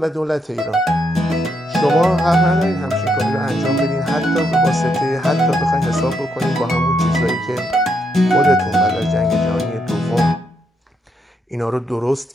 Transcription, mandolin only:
0, 0, Header, 1, 2, 480
1, 0, Start_track
1, 0, Key_signature, 4, "major"
1, 0, Tempo, 290557
1, 1442, Time_signature, 4, 2, 24, 8
1, 20176, End_track
2, 0, Start_track
2, 0, Title_t, "Mandolin"
2, 0, Program_c, 0, 25
2, 963, Note_on_c, 0, 76, 82
2, 1045, Note_off_c, 0, 76, 0
2, 1212, Note_on_c, 0, 78, 84
2, 1427, Note_off_c, 0, 78, 0
2, 1435, Note_on_c, 0, 80, 88
2, 2166, Note_off_c, 0, 80, 0
2, 2172, Note_on_c, 0, 76, 85
2, 2383, Note_off_c, 0, 76, 0
2, 2403, Note_on_c, 0, 76, 86
2, 2848, Note_off_c, 0, 76, 0
2, 2887, Note_on_c, 0, 80, 95
2, 3113, Note_off_c, 0, 80, 0
2, 3132, Note_on_c, 0, 78, 84
2, 3355, Note_off_c, 0, 78, 0
2, 3362, Note_on_c, 0, 76, 100
2, 3600, Note_off_c, 0, 76, 0
2, 3606, Note_on_c, 0, 80, 92
2, 3824, Note_off_c, 0, 80, 0
2, 3860, Note_on_c, 0, 78, 89
2, 4297, Note_off_c, 0, 78, 0
2, 4335, Note_on_c, 0, 76, 77
2, 4792, Note_off_c, 0, 76, 0
2, 4812, Note_on_c, 0, 76, 80
2, 5036, Note_off_c, 0, 76, 0
2, 5068, Note_on_c, 0, 78, 94
2, 5294, Note_off_c, 0, 78, 0
2, 5301, Note_on_c, 0, 80, 98
2, 5969, Note_off_c, 0, 80, 0
2, 6029, Note_on_c, 0, 76, 82
2, 6238, Note_off_c, 0, 76, 0
2, 6261, Note_on_c, 0, 76, 82
2, 6701, Note_off_c, 0, 76, 0
2, 6737, Note_on_c, 0, 80, 96
2, 6961, Note_off_c, 0, 80, 0
2, 6996, Note_on_c, 0, 78, 86
2, 7203, Note_off_c, 0, 78, 0
2, 7238, Note_on_c, 0, 76, 105
2, 7453, Note_off_c, 0, 76, 0
2, 7488, Note_on_c, 0, 78, 98
2, 7691, Note_off_c, 0, 78, 0
2, 7710, Note_on_c, 0, 80, 95
2, 8174, Note_off_c, 0, 80, 0
2, 8194, Note_on_c, 0, 80, 92
2, 8631, Note_off_c, 0, 80, 0
2, 8675, Note_on_c, 0, 76, 90
2, 8894, Note_off_c, 0, 76, 0
2, 8906, Note_on_c, 0, 78, 91
2, 8989, Note_off_c, 0, 78, 0
2, 9134, Note_on_c, 0, 80, 99
2, 9754, Note_off_c, 0, 80, 0
2, 9798, Note_on_c, 0, 75, 65
2, 9861, Note_off_c, 0, 75, 0
2, 9882, Note_on_c, 0, 76, 86
2, 10091, Note_off_c, 0, 76, 0
2, 10113, Note_on_c, 0, 76, 89
2, 10554, Note_off_c, 0, 76, 0
2, 10605, Note_on_c, 0, 80, 102
2, 10826, Note_off_c, 0, 80, 0
2, 10833, Note_on_c, 0, 83, 102
2, 10915, Note_off_c, 0, 83, 0
2, 11062, Note_on_c, 0, 85, 102
2, 11738, Note_off_c, 0, 85, 0
2, 11806, Note_on_c, 0, 83, 100
2, 12023, Note_off_c, 0, 83, 0
2, 12043, Note_on_c, 0, 83, 105
2, 12480, Note_off_c, 0, 83, 0
2, 12519, Note_on_c, 0, 76, 91
2, 12765, Note_off_c, 0, 76, 0
2, 12772, Note_on_c, 0, 78, 97
2, 12978, Note_off_c, 0, 78, 0
2, 12985, Note_on_c, 0, 80, 115
2, 13659, Note_off_c, 0, 80, 0
2, 13721, Note_on_c, 0, 78, 90
2, 13934, Note_off_c, 0, 78, 0
2, 13954, Note_on_c, 0, 78, 87
2, 14190, Note_off_c, 0, 78, 0
2, 14196, Note_on_c, 0, 80, 89
2, 14410, Note_off_c, 0, 80, 0
2, 14433, Note_on_c, 0, 78, 96
2, 14657, Note_off_c, 0, 78, 0
2, 14692, Note_on_c, 0, 76, 87
2, 16284, Note_off_c, 0, 76, 0
2, 16817, Note_on_c, 0, 80, 91
2, 17046, Note_off_c, 0, 80, 0
2, 20176, End_track
0, 0, End_of_file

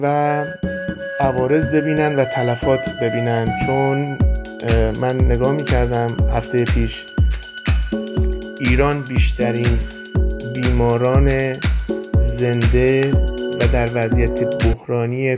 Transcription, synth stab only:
0, 0, Header, 1, 2, 480
1, 0, Start_track
1, 0, Key_signature, 3, "minor"
1, 0, Tempo, 495868
1, 230, Time_signature, 4, 2, 24, 8
1, 14263, End_track
2, 0, Start_track
2, 0, Title_t, "Synth stab"
2, 0, Program_c, 0, 62
2, 4058, Note_on_c, 0, 57, 84
2, 4064, Note_on_c, 0, 64, 76
2, 4069, Note_on_c, 0, 66, 76
2, 4074, Note_on_c, 0, 68, 74
2, 4080, Note_on_c, 0, 73, 89
2, 5241, Note_off_c, 0, 57, 0
2, 5244, Note_off_c, 0, 64, 0
2, 5246, Note_off_c, 0, 66, 0
2, 5249, Note_off_c, 0, 68, 0
2, 5252, Note_off_c, 0, 73, 0
2, 5259, Note_on_c, 0, 57, 71
2, 5263, Note_on_c, 0, 64, 65
2, 5269, Note_on_c, 0, 66, 68
2, 5274, Note_on_c, 0, 68, 65
2, 5280, Note_on_c, 0, 73, 80
2, 5961, Note_off_c, 0, 57, 0
2, 5964, Note_off_c, 0, 64, 0
2, 5966, Note_off_c, 0, 66, 0
2, 5969, Note_off_c, 0, 68, 0
2, 5972, Note_off_c, 0, 73, 0
2, 5978, Note_on_c, 0, 57, 91
2, 5983, Note_on_c, 0, 64, 78
2, 5989, Note_on_c, 0, 66, 80
2, 5994, Note_on_c, 0, 68, 81
2, 5999, Note_on_c, 0, 73, 98
2, 7641, Note_off_c, 0, 57, 0
2, 7644, Note_off_c, 0, 64, 0
2, 7646, Note_off_c, 0, 66, 0
2, 7649, Note_off_c, 0, 68, 0
2, 7652, Note_off_c, 0, 73, 0
2, 7663, Note_on_c, 0, 57, 75
2, 7666, Note_on_c, 0, 64, 71
2, 7669, Note_on_c, 0, 66, 71
2, 7671, Note_on_c, 0, 68, 69
2, 7674, Note_on_c, 0, 73, 86
2, 7883, Note_off_c, 0, 57, 0
2, 7885, Note_off_c, 0, 64, 0
2, 7886, Note_off_c, 0, 66, 0
2, 7888, Note_off_c, 0, 68, 0
2, 7889, Note_off_c, 0, 73, 0
2, 7899, Note_on_c, 0, 57, 85
2, 7905, Note_on_c, 0, 64, 81
2, 7910, Note_on_c, 0, 66, 77
2, 7915, Note_on_c, 0, 68, 77
2, 7921, Note_on_c, 0, 73, 94
2, 9081, Note_off_c, 0, 57, 0
2, 9084, Note_off_c, 0, 64, 0
2, 9087, Note_off_c, 0, 66, 0
2, 9090, Note_off_c, 0, 68, 0
2, 9092, Note_off_c, 0, 73, 0
2, 9099, Note_on_c, 0, 57, 73
2, 9104, Note_on_c, 0, 64, 67
2, 9110, Note_on_c, 0, 66, 67
2, 9114, Note_on_c, 0, 68, 69
2, 9121, Note_on_c, 0, 73, 83
2, 9801, Note_off_c, 0, 57, 0
2, 9804, Note_off_c, 0, 64, 0
2, 9807, Note_off_c, 0, 66, 0
2, 9809, Note_off_c, 0, 68, 0
2, 9812, Note_off_c, 0, 73, 0
2, 9819, Note_on_c, 0, 57, 89
2, 9824, Note_on_c, 0, 64, 82
2, 9829, Note_on_c, 0, 66, 81
2, 9834, Note_on_c, 0, 68, 80
2, 9840, Note_on_c, 0, 73, 95
2, 11481, Note_off_c, 0, 57, 0
2, 11484, Note_off_c, 0, 64, 0
2, 11486, Note_off_c, 0, 66, 0
2, 11489, Note_off_c, 0, 68, 0
2, 11492, Note_off_c, 0, 73, 0
2, 11504, Note_on_c, 0, 57, 85
2, 11506, Note_on_c, 0, 64, 78
2, 11509, Note_on_c, 0, 66, 78
2, 11512, Note_on_c, 0, 68, 79
2, 11514, Note_on_c, 0, 73, 92
2, 11620, Note_off_c, 0, 57, 0
2, 11622, Note_off_c, 0, 64, 0
2, 11623, Note_off_c, 0, 66, 0
2, 11624, Note_off_c, 0, 68, 0
2, 11626, Note_off_c, 0, 73, 0
2, 11739, Note_on_c, 0, 59, 80
2, 11744, Note_on_c, 0, 64, 71
2, 11750, Note_on_c, 0, 66, 71
2, 11755, Note_on_c, 0, 69, 73
2, 11760, Note_on_c, 0, 73, 86
2, 12689, Note_off_c, 0, 59, 0
2, 12692, Note_off_c, 0, 64, 0
2, 12694, Note_off_c, 0, 66, 0
2, 12697, Note_off_c, 0, 69, 0
2, 12699, Note_on_c, 0, 59, 77
2, 12700, Note_off_c, 0, 73, 0
2, 12704, Note_on_c, 0, 64, 70
2, 12709, Note_on_c, 0, 66, 72
2, 12715, Note_on_c, 0, 69, 70
2, 12720, Note_on_c, 0, 73, 82
2, 13647, Note_off_c, 0, 59, 0
2, 13652, Note_off_c, 0, 64, 0
2, 13654, Note_off_c, 0, 66, 0
2, 13657, Note_off_c, 0, 69, 0
2, 13658, Note_on_c, 0, 59, 80
2, 13660, Note_off_c, 0, 73, 0
2, 13664, Note_on_c, 0, 64, 75
2, 13669, Note_on_c, 0, 66, 74
2, 13674, Note_on_c, 0, 69, 75
2, 13679, Note_on_c, 0, 73, 93
2, 14263, Note_off_c, 0, 59, 0
2, 14263, Note_off_c, 0, 64, 0
2, 14263, Note_off_c, 0, 66, 0
2, 14263, Note_off_c, 0, 69, 0
2, 14263, Note_off_c, 0, 73, 0
2, 14263, End_track
0, 0, End_of_file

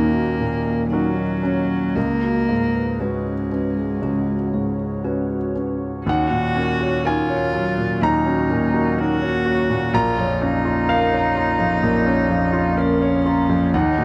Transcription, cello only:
0, 0, Header, 1, 2, 480
1, 0, Start_track
1, 0, Key_signature, -6, "minor"
1, 0, Tempo, 1029160
1, 915, Time_signature, 4, 2, 24, 8
1, 2833, Tempo, 967742
1, 4753, Tempo, 949367
1, 6824, End_track
2, 0, Start_track
2, 0, Title_t, "Cello"
2, 0, Program_c, 0, 42
2, 0, Note_on_c, 0, 58, 82
2, 421, Note_off_c, 0, 58, 0
2, 423, Note_on_c, 0, 54, 80
2, 913, Note_on_c, 0, 58, 83
2, 920, Note_off_c, 0, 54, 0
2, 1398, Note_on_c, 0, 56, 61
2, 1405, Note_off_c, 0, 58, 0
2, 2353, Note_off_c, 0, 56, 0
2, 2831, Note_on_c, 0, 66, 82
2, 3321, Note_on_c, 0, 65, 84
2, 3329, Note_off_c, 0, 66, 0
2, 3801, Note_on_c, 0, 63, 69
2, 3808, Note_off_c, 0, 65, 0
2, 4277, Note_on_c, 0, 66, 83
2, 4285, Note_off_c, 0, 63, 0
2, 4748, Note_on_c, 0, 65, 79
2, 4755, Note_off_c, 0, 66, 0
2, 4989, Note_on_c, 0, 63, 86
2, 4996, Note_off_c, 0, 65, 0
2, 6187, Note_on_c, 0, 61, 82
2, 6194, Note_off_c, 0, 63, 0
2, 6669, Note_on_c, 0, 63, 83
2, 6677, Note_off_c, 0, 61, 0
2, 6824, Note_off_c, 0, 63, 0
2, 6824, End_track
0, 0, End_of_file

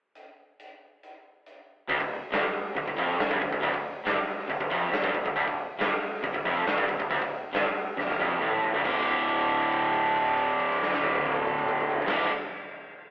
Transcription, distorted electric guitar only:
0, 0, Header, 1, 2, 480
1, 0, Start_track
1, 0, Tempo, 435414
1, 166, Time_signature, 4, 2, 24, 8
1, 14448, End_track
2, 0, Start_track
2, 0, Title_t, "Distorted electric guitar"
2, 0, Program_c, 0, 30
2, 2080, Note_on_c, 0, 38, 110
2, 2183, Note_off_c, 0, 38, 0
2, 2196, Note_on_c, 0, 38, 72
2, 2391, Note_off_c, 0, 38, 0
2, 2567, Note_on_c, 0, 43, 109
2, 2676, Note_off_c, 0, 43, 0
2, 3045, Note_on_c, 0, 38, 68
2, 3162, Note_off_c, 0, 38, 0
2, 3174, Note_on_c, 0, 38, 67
2, 3278, Note_off_c, 0, 38, 0
2, 3283, Note_on_c, 0, 41, 105
2, 3512, Note_off_c, 0, 41, 0
2, 3523, Note_on_c, 0, 38, 69
2, 3640, Note_off_c, 0, 38, 0
2, 3646, Note_on_c, 0, 43, 94
2, 3754, Note_off_c, 0, 43, 0
2, 3763, Note_on_c, 0, 38, 75
2, 3871, Note_off_c, 0, 38, 0
2, 3884, Note_on_c, 0, 38, 80
2, 3983, Note_off_c, 0, 38, 0
2, 3996, Note_on_c, 0, 38, 107
2, 4108, Note_off_c, 0, 38, 0
2, 4124, Note_on_c, 0, 38, 68
2, 4311, Note_off_c, 0, 38, 0
2, 4478, Note_on_c, 0, 43, 114
2, 4588, Note_off_c, 0, 43, 0
2, 4957, Note_on_c, 0, 38, 65
2, 5058, Note_off_c, 0, 38, 0
2, 5071, Note_on_c, 0, 38, 72
2, 5191, Note_off_c, 0, 38, 0
2, 5201, Note_on_c, 0, 41, 108
2, 5429, Note_off_c, 0, 41, 0
2, 5434, Note_on_c, 0, 38, 73
2, 5546, Note_off_c, 0, 38, 0
2, 5550, Note_on_c, 0, 43, 99
2, 5663, Note_off_c, 0, 43, 0
2, 5679, Note_on_c, 0, 38, 75
2, 5784, Note_off_c, 0, 38, 0
2, 5797, Note_on_c, 0, 38, 76
2, 5891, Note_off_c, 0, 38, 0
2, 5904, Note_on_c, 0, 38, 108
2, 6019, Note_off_c, 0, 38, 0
2, 6031, Note_on_c, 0, 38, 71
2, 6222, Note_off_c, 0, 38, 0
2, 6392, Note_on_c, 0, 43, 105
2, 6503, Note_off_c, 0, 43, 0
2, 6870, Note_on_c, 0, 38, 70
2, 6971, Note_off_c, 0, 38, 0
2, 6984, Note_on_c, 0, 38, 79
2, 7106, Note_off_c, 0, 38, 0
2, 7114, Note_on_c, 0, 41, 103
2, 7344, Note_off_c, 0, 41, 0
2, 7349, Note_on_c, 0, 38, 69
2, 7457, Note_off_c, 0, 38, 0
2, 7461, Note_on_c, 0, 43, 100
2, 7574, Note_off_c, 0, 43, 0
2, 7578, Note_on_c, 0, 38, 73
2, 7690, Note_off_c, 0, 38, 0
2, 7703, Note_on_c, 0, 38, 80
2, 7821, Note_off_c, 0, 38, 0
2, 7835, Note_on_c, 0, 38, 108
2, 7944, Note_off_c, 0, 38, 0
2, 7959, Note_on_c, 0, 38, 67
2, 8146, Note_off_c, 0, 38, 0
2, 8321, Note_on_c, 0, 43, 112
2, 8428, Note_off_c, 0, 43, 0
2, 8793, Note_on_c, 0, 38, 74
2, 8911, Note_off_c, 0, 38, 0
2, 8926, Note_on_c, 0, 38, 70
2, 9037, Note_off_c, 0, 38, 0
2, 9041, Note_on_c, 0, 41, 95
2, 9269, Note_off_c, 0, 41, 0
2, 9284, Note_on_c, 0, 45, 95
2, 9631, Note_off_c, 0, 45, 0
2, 9638, Note_on_c, 0, 38, 111
2, 9722, Note_off_c, 0, 38, 0
2, 9736, Note_on_c, 0, 38, 96
2, 9755, Note_on_c, 0, 45, 93
2, 9777, Note_on_c, 0, 50, 101
2, 13294, Note_off_c, 0, 38, 0
2, 13299, Note_on_c, 0, 38, 95
2, 13320, Note_off_c, 0, 45, 0
2, 13324, Note_on_c, 0, 45, 85
2, 13339, Note_off_c, 0, 50, 0
2, 13343, Note_on_c, 0, 50, 103
2, 13525, Note_off_c, 0, 38, 0
2, 13538, Note_off_c, 0, 45, 0
2, 13547, Note_off_c, 0, 50, 0
2, 14448, End_track
0, 0, End_of_file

